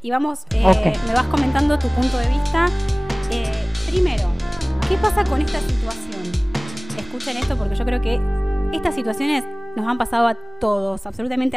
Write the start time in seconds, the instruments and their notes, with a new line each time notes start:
0.51 detuned saw bass G1, kick, ride
0.73 kick, closed hi-hat
0.94 duduk F4, ride
1.07 closed hi-hat
1.16 detuned saw bass D2, duduk D#4, closed hi-hat
1.38 duduk D4, snare, clap, ride
1.59 kick, closed hi-hat
1.81 duduk C4, ride
2.02 detuned saw bass G1, open hi-hat
2.24 duduk D4, kick, ride
2.45 closed hi-hat
2.67 duduk G4, ride
2.80 closed hi-hat
2.89 kick, closed hi-hat
3.10 snare, clap, ride
3.23 shaker
3.32 detuned saw bass A1, closed hi-hat
3.44 snare, shaker
3.53 ride
3.75 open hi-hat
3.96 detuned saw bass F1, analog synth pad A3 D#4 F4, kick, ride
4.18 kick, closed hi-hat
4.40 duduk F4, ride
4.52 closed hi-hat
4.61 detuned saw bass C2, duduk D#4, closed hi-hat
4.83 duduk F4, snare, clap, ride
5.04 kick, closed hi-hat
5.26 duduk G4, ride
5.47 detuned saw bass D#1, open hi-hat
5.69 kick, ride
5.91 closed hi-hat
6.12 ride
6.25 closed hi-hat
6.34 kick, closed hi-hat
6.55 snare, clap, ride
6.68 shaker
6.77 closed hi-hat
6.90 snare, shaker
6.99 ride
7.20 open hi-hat
7.42 detuned saw bass G1, analog synth pad G3 D4 A4, duduk G4, snare, floor tom